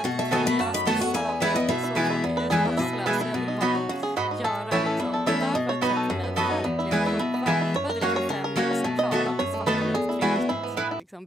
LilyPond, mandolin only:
\new Staff \with { instrumentName = "Mandolin" } { \time 4/4 \key e \major \tempo 4 = 218 r4 <b fis' dis'' a''>8 r4. <b fis' dis'' a''>8 r8 | r4 <b e' b' gis''>8 r4. <b e' b' gis''>8 r8 | r4 <b e' b' gis''>8 r4. <b e' b' gis''>8 r8 | r4 <b fis' dis'' b''>8 r4. <b fis' dis'' b''>8 r8 |
r4 <a e' cis'' a''>8 r4. <a e' cis'' a''>8 r8 | r4 <b fis' dis'' b''>8 r4. <b fis' dis'' b''>8 r8 | r4 <b e' b' gis''>8 r4. <b e' b' gis''>8 r8 | r4 <ais fis' cis'' fis''>8 r4. <ais fis' cis'' fis''>8 r8 |
r4 <b fis' dis'' a''>8 r4. <b fis' dis'' a''>8 r8 | r4 <b e' b' gis''>8 r4. <b e' b' gis''>8 r8 | }